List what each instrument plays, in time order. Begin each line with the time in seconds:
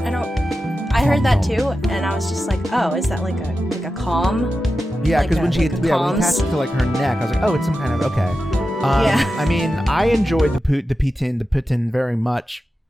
Already playing: fingered electric bass E2, string machine D3 G3 E4, grand piano G3 D4 E4 B4
0.00 flute G5
0.10 closed hi-hat
0.23 muted clean electric guitar stroke, closed hi-hat
0.37 fingered electric bass E2, clean electric guitar D4, kick, closed hi-hat
0.50 muted fingered electric bass stroke, muted clean electric guitar stroke, snare
0.64 fingered electric bass E3, clean electric guitar B3
0.77 clean electric guitar A3, closed hi-hat
0.90 fingered electric bass B2, kick, closed hi-hat
1.03 fingered electric bass E2, clean electric guitar G3, flute B5, closed hi-hat
1.17 closed hi-hat
1.31 fingered electric bass D2, muted clean electric guitar stroke, kick, closed hi-hat
1.44 clean electric guitar G3, closed hi-hat
1.57 fingered electric bass D2, muted clean electric guitar stroke, snare
1.83 fingered electric bass F2, string machine F3 A3 G4, grand piano G3 E4 F4 G4, clean electric guitar A3, kick, open hi-hat
1.92 grand piano A4
1.98 clean electric guitar C4, closed hi-hat
2.10 clean electric guitar F4, closed hi-hat
2.24 muted clean electric guitar stroke, closed hi-hat
2.37 clean electric guitar D4, closed hi-hat
2.51 fingered electric bass F2, kick, snare, closed hi-hat
2.64 muted fingered electric bass stroke, snare
2.77 fingered electric bass F3, closed hi-hat
2.90 clean electric guitar C4, closed hi-hat
3.04 fingered electric bass G2, kick, closed hi-hat
3.17 fingered electric bass F2, closed hi-hat
3.30 clean electric guitar B3, closed hi-hat
3.44 fingered electric bass E2, muted clean electric guitar stroke, closed hi-hat
3.56 clean electric guitar A3, closed hi-hat
3.70 muted clean electric guitar stroke, snare
3.84 closed hi-hat
3.97 fingered electric bass A#1, clean electric guitar B3, open hi-hat
4.11 clean electric guitar C4, closed hi-hat
4.23 fingered electric bass B1, string machine C#3 D#4, grand piano A3 C#4 D4 B4, clean electric guitar B3, kick, closed hi-hat
4.31 grand piano D#4
4.38 closed hi-hat
4.51 muted clean electric guitar stroke, closed hi-hat
4.64 fingered electric bass B1, clean electric guitar A3, kick, snare, closed hi-hat
4.78 muted fingered electric bass stroke, muted clean electric guitar stroke, snare
4.92 fingered electric bass B2, clean electric guitar B3, closed hi-hat
5.05 clean electric guitar A3, kick, snare, closed hi-hat
5.19 fingered electric bass C#2, kick, closed hi-hat
5.32 clean electric guitar F#3, kick, closed hi-hat
5.45 fingered electric bass B2, closed hi-hat
5.59 muted clean electric guitar stroke, kick, closed hi-hat
5.72 fingered electric bass B2, clean electric guitar F#3, closed hi-hat
5.86 muted clean electric guitar stroke
6.11 grand piano A3 C#4 D#4 B4, clean electric guitar A3
6.26 clean electric guitar B3
6.36 fingered electric bass E2, string machine D3 G3 E4, grand piano G3 D4 E4 G4, horn section B3 E4 E5, clean electric guitar E4, kick, crash
6.40 horn section G4
6.67 muted clean electric guitar stroke, closed hi-hat
6.80 fingered electric bass F#2, clean electric guitar D4, kick, snare, closed hi-hat
6.93 clean electric guitar G4, flute G5, snare
7.06 fingered electric bass G2, muted clean electric guitar stroke, closed hi-hat
7.21 snare, closed hi-hat
7.33 fingered electric bass E2, clean electric guitar E4, kick, closed hi-hat
7.45 clean electric guitar B3, flute B5, muted fingered electric bass stroke, closed hi-hat
7.59 fingered electric bass E3, closed hi-hat
7.74 flute D6, muted clean electric guitar stroke, closed hi-hat
7.86 fingered electric bass E2, clean electric guitar D4, closed hi-hat
7.99 fingered electric bass G2, snare
8.12 clean electric guitar D4, closed hi-hat
8.26 fingered electric bass F#1, flute C#6, muted clean electric guitar stroke, open hi-hat
8.39 clean electric guitar E4, closed hi-hat
8.51 fingered electric bass G1, string machine B2 A3, grand piano F#3 G3 B3 G4, horn section B3 D4 A4 D5, clean electric guitar E4, flute B5, kick, closed hi-hat
8.59 grand piano A4
8.68 closed hi-hat
8.80 clean electric guitar D4, closed hi-hat
8.93 fingered electric bass A1, muted clean electric guitar stroke, kick, closed hi-hat
9.06 fingered electric bass G2, muted clean electric guitar stroke, snare
9.33 clean electric guitar B3, closed hi-hat
9.46 fingered electric bass F#2, clean electric guitar D4, kick, closed hi-hat
9.59 clean electric guitar A3, flute A5, muted fingered electric bass stroke, closed hi-hat
9.72 fingered electric bass G2, closed hi-hat
9.86 flute G5, muted clean electric guitar stroke, kick, closed hi-hat
9.99 fingered electric bass G1, clean electric guitar B3, closed hi-hat
10.13 fingered electric bass B1, snare
10.26 clean electric guitar B3, closed hi-hat
10.38 fingered electric bass D2, grand piano F#3 C4 D4 A#4, horn section A#3 D4 F#4 D5, muted clean electric guitar stroke, kick, open hi-hat
10.53 clean electric guitar A#3, closed hi-hat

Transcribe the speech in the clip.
I don't. I heard that too, and I was just like, "Oh, is that like a like a calm?" Yeah, because a- when she like yeah, when attached it to like her neck, I was like, oh, it's some kind of okay. Um, Yeah. I mean, I enjoyed the Pu- the Putin the Putin very much